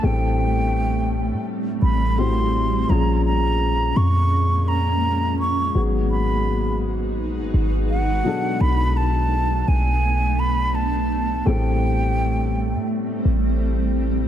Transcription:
Already playing: ambient pad A3
0.03 808-style bass A1, felt piano A2 G3 C4 A4, ambient pad G3 C4, flute G5
1.32 808-style bass A2
1.82 808-style bass A1, flute B5
2.18 felt piano A2 G3 C4 F#4, flute C6
2.88 808-style bass A#1, felt piano A#2 F3 C#4 G#4, ambient pad G#3 A#3 C#4, flute A#5
3.25 flute A#5
3.96 808-style bass F2, flute C#6
4.68 flute A#5
5.40 flute C#6
5.74 808-style bass G#1, felt piano G#2 F#3 B3 G#4, ambient pad D#4 F#4 G#4 B4
6.11 flute B5
7.18 808-style bass A#1
7.39 808-style bass G#1
7.54 808-style bass G#1
7.90 flute F#5
8.24 felt piano B2 F#3 D4 A4, ambient pad A3 B3 D4
8.61 808-style bass B1, flute B5
8.97 flute A5
9.68 808-style bass B1, flute G#5
10.39 flute B5
10.75 flute A5
11.46 808-style bass A1, felt piano A2 G3 C4 A4, ambient pad G3 A3 C4, flute G5
12.74 808-style bass A2
13.25 808-style bass A1

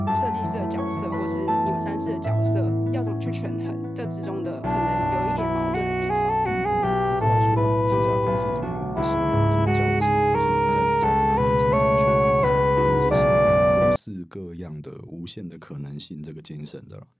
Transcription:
Already playing: harp G3 D5 E5
0.07 harp F#2 A4 A5
0.25 harp A3
0.43 harp E3
0.61 harp A3
0.78 harp C#4 C#5 C#6
0.96 harp E3
1.12 harp A3 B4 B5
1.31 harp B3
1.48 harp A3 A4 A5
1.66 harp E3
1.86 harp C#4
2.06 harp E3
2.24 harp A2 E4 E5
2.45 harp B3
2.66 harp E3
2.86 harp B3
3.06 harp C#4
3.25 harp E3
3.44 harp B3
3.65 harp C#4
3.84 harp B3
4.04 harp E3
4.23 harp C#4
4.44 harp E3
4.63 harp B1, cor anglais D4
5.00 harp F#2
5.38 harp B3, cor anglais E4
5.74 cor anglais F#4, harp F#4
6.10 harp C#4, cor anglais G#4
6.29 cor anglais A4
6.46 harp B3, cor anglais F#4
6.65 cor anglais G#4
6.83 harp B1, cor anglais G4
7.21 harp A2, cor anglais A4
7.56 harp A3, cor anglais B4
7.92 harp G4
8.26 harp B1
8.62 harp D4 F#4
8.96 harp C#2, cor anglais E4
9.32 harp G#2
9.66 harp G#3, cor anglais F#4
10.00 harp D#4, cor anglais G#4
10.34 harp C#4, cor anglais A#4
10.68 harp G#3
11.03 harp C#2, cor anglais A4
11.38 harp B2, cor anglais B4
11.71 harp A3, cor anglais C#5
12.07 harp F#4
12.43 harp C#2, cor anglais B4
12.77 harp D#4 F#4
13.11 harp B1, cor anglais D5
13.46 harp F#2
13.81 harp B3

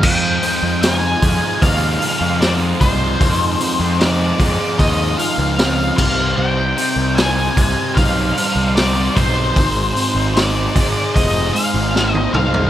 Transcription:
0.03 picked electric bass F2, distorted electric guitar F3, transistor combo organ G#3 D#4 F4 C5, lead electric guitar G5, kick, crash
0.43 distorted electric guitar C4, open hi-hat
0.63 picked electric bass F2
0.82 distorted electric guitar D#4, lead electric guitar G5, snare, open hi-hat
0.94 lead electric guitar G#5
1.22 picked electric bass F2, distorted electric guitar G#4, kick, open hi-hat
1.62 picked electric bass D#2, distorted electric guitar D#4, lead electric guitar F5, kick, open hi-hat
2.02 distorted electric guitar F3, open hi-hat
2.21 picked electric bass F2
2.41 distorted electric guitar C4, lead electric guitar D5, snare, open hi-hat
2.81 picked electric bass C2, distorted electric guitar D#4, lead electric guitar C5, kick, open hi-hat
3.21 picked electric bass F2, distorted electric guitar F3, kick, open hi-hat
3.60 distorted electric guitar C4, open hi-hat
3.80 picked electric bass F2
3.99 distorted electric guitar D#4, lead electric guitar D5, snare, open hi-hat
4.40 picked electric bass F2, distorted electric guitar G#4, kick, open hi-hat
4.79 picked electric bass D#2, distorted electric guitar D#4, lead electric guitar D#5, kick, open hi-hat
5.18 distorted electric guitar F3, lead electric guitar F5, open hi-hat
5.38 picked electric bass C#2
5.58 distorted electric guitar C4, snare, open hi-hat
5.97 picked electric bass C2, distorted electric guitar C3, transistor combo organ G3 C4 D#4, lead electric guitar F5, kick, crash
6.37 picked electric bass C2, distorted electric guitar C3, lead electric guitar G5
6.78 distorted electric guitar C4, open hi-hat
6.96 picked electric bass C2
7.16 distorted electric guitar D#4, lead electric guitar G#5, snare, open hi-hat
7.57 picked electric bass C2, distorted electric guitar G4, kick, open hi-hat
7.95 picked electric bass B1, distorted electric guitar D#4, lead electric guitar F5, kick, open hi-hat
8.36 distorted electric guitar G3, open hi-hat
8.56 picked electric bass C2
8.76 distorted electric guitar C4, lead electric guitar D5, snare, open hi-hat
9.15 picked electric bass B1, distorted electric guitar D#4, lead electric guitar C5, kick, open hi-hat
9.55 picked electric bass G#1, distorted electric guitar G#2, transistor combo organ G#3 D#4, kick, open hi-hat
9.96 distorted electric guitar C4, open hi-hat
10.15 picked electric bass G#1
10.34 distorted electric guitar D#4, lead electric guitar D5, snare, open hi-hat
10.75 picked electric bass G#1, distorted electric guitar G#4, kick, open hi-hat
11.14 picked electric bass F1, distorted electric guitar D#4, lead electric guitar D#5, kick, open hi-hat
11.53 distorted electric guitar G#3, lead electric guitar F5, open hi-hat
11.74 picked electric bass G#1
11.94 distorted electric guitar C4, snare
12.13 lead electric guitar D#5, high tom
12.34 picked electric bass C2, distorted electric guitar D#4, lead electric guitar F5, mid tom
12.54 floor tom

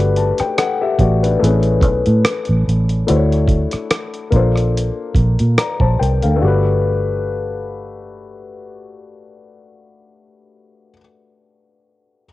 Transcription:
Already playing: fingered electric bass G1, grand piano A3 D4 F#4 G4 B4
0.00 closed hi-hat
0.16 grand piano A5, closed hi-hat
0.38 grand piano B4 G5, muted fingered electric bass stroke, cross-stick, closed hi-hat
0.58 grand piano A4 F#5, cross-stick, closed hi-hat
0.81 grand piano G4 E5
0.99 fingered electric bass A1, grand piano F#4 D5, kick, closed hi-hat
1.23 grand piano D4 B4, closed hi-hat
1.39 fingered electric bass A1, grand piano A3 C4 E4
1.43 grand piano C#4 G#4 B4, closed hi-hat
1.63 closed hi-hat
1.81 fingered electric bass B1, kick, closed hi-hat
2.06 fingered electric bass A2, closed hi-hat
2.25 cross-stick, closed hi-hat
2.45 fingered electric bass A1, closed hi-hat
2.68 fingered electric bass A1, closed hi-hat
2.89 closed hi-hat
3.07 fingered electric bass D2, grand piano A3 D4 E4 F#4 C5, closed hi-hat
3.16 grand piano C#5
3.33 closed hi-hat
3.48 kick, closed hi-hat
3.72 muted fingered electric bass stroke, cross-stick, closed hi-hat
3.91 cross-stick, closed hi-hat
4.14 closed hi-hat
4.30 fingered electric bass A#1, grand piano A#3 D4 F4, kick, closed hi-hat
4.35 grand piano A4 C5
4.56 cross-stick, closed hi-hat
4.77 closed hi-hat
5.15 fingered electric bass A#1, kick, closed hi-hat
5.39 fingered electric bass A#2, closed hi-hat
5.58 grand piano D5 A#5, cross-stick, closed hi-hat
5.80 fingered electric bass A#1, grand piano C5 A5, kick
6.00 fingered electric bass C2, grand piano A#4 G5, closed hi-hat
6.23 fingered electric bass D2, grand piano A4 F5, closed hi-hat
6.36 grand piano A3 D4
6.42 fingered electric bass G1, grand piano F#4 G4
6.47 grand piano B4

